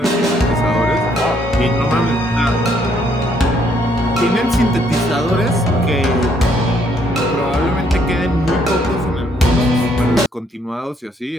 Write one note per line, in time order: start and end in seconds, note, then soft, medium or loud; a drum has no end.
0.00 0.04 G#3 medium
0.00 0.40 G#3 medium
0.00 0.43 B3 medium
0.00 0.22 D#4 soft
0.04 snare medium
0.22 0.40 D#4 soft
0.22 snare medium
0.40 1.49 A#1 medium
0.40 0.76 A#3 medium
0.40 1.15 D#4 loud
0.40 6.37 C#5 medium
0.40 6.37 F#5 medium
0.40 6.37 A#5 medium
0.40 3.38 D#6 medium
0.40 kick medium
0.40 floor tom medium
0.59 0.94 F#4 soft
0.77 1.15 A#3 soft
0.96 1.33 F#4 medium
0.96 floor tom soft
1.16 1.53 A#3 soft
1.16 1.92 C#4 medium
1.16 cross-stick medium
1.34 1.71 F#4 soft
1.53 2.25 A#1 medium
1.53 1.89 A#3 soft
1.53 kick medium
1.53 floor tom medium
1.73 2.08 F#4 medium
1.91 2.26 A#3 medium
1.91 2.67 A#3 medium
1.91 floor tom medium
2.09 2.45 F#4 medium
2.27 3.00 A#1 medium
2.27 2.64 A#3 soft
2.47 2.82 F#4 soft
2.47 floor tom medium
2.66 3.42 G#3 medium
2.66 3.01 A#3 soft
2.66 cross-stick medium
2.84 3.20 F#4 soft
2.84 floor tom medium
3.02 3.38 B1 medium
3.02 3.39 A#3 medium
3.22 3.58 F#4 soft
3.22 floor tom soft
3.40 4.49 A#1 loud
3.40 3.77 A#3 medium
3.40 5.66 A#3 medium
3.40 6.38 C#6 medium
3.40 kick medium
3.40 floor tom loud
3.60 3.97 F#4 soft
3.79 4.16 A#3 medium
3.98 4.35 F#4 medium
3.98 floor tom soft
4.16 4.53 A#3 soft
4.16 cross-stick medium
4.36 4.73 F#4 soft
4.53 5.25 A#1 medium
4.53 4.92 A#3 soft
4.53 kick medium
4.53 floor tom medium
4.75 5.10 F#4 medium
4.92 5.30 A#3 medium
4.92 snare soft
5.12 5.49 F#4 soft
5.28 6.00 A#1 medium
5.28 5.67 A#3 soft
5.28 high tom medium
5.47 5.85 F#4 soft
5.47 high tom medium
5.66 6.05 A#3 medium
5.66 mid tom medium
5.87 6.22 F#4 medium
6.04 6.42 A#3 soft
6.04 floor tom medium
6.23 6.41 F#4 soft
6.23 floor tom medium
6.41 7.50 A#1 loud
6.41 9.38 D#3 medium
6.41 9.38 F#3 medium
6.41 9.38 A#3 medium
6.41 9.38 C#4 medium
6.41 9.38 F#4 medium
6.41 kick loud
6.41 floor tom loud
6.41 crash medium
6.97 floor tom soft
7.16 7.89 D#4 soft
7.16 7.89 F#4 soft
7.16 7.90 A#4 soft
7.16 cross-stick medium
7.54 8.25 C#2 medium
7.54 floor tom medium
7.91 8.64 D#4 soft
7.91 8.64 F#4 soft
7.91 8.65 A#4 medium
7.91 kick medium
8.29 9.00 C#2 medium
8.48 floor tom medium
8.66 9.39 D#4 soft
8.66 9.39 F#4 soft
8.66 9.39 A#4 soft
8.66 cross-stick medium
8.85 floor tom medium
9.04 9.39 F#1 medium
9.41 9.93 B1 loud
9.41 10.16 B3 medium
9.41 10.18 B3 loud
9.41 kick loud
9.41 floor tom loud
9.41 crash loud
9.41 shaker medium
9.61 shaker medium
9.79 10.26 F#4 medium
9.79 shaker medium
9.97 10.26 A#1 medium
9.97 floor tom medium
9.97 shaker soft
10.16 10.26 B3 medium
10.16 10.26 C#4 loud
10.16 snare loud
10.16 shaker medium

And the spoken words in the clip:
De sintetizadores. Ajá. Y no mames, o sea, tienen sintetizadores que probablemente queden muy pocos en el mundo, súper descontinuados y así.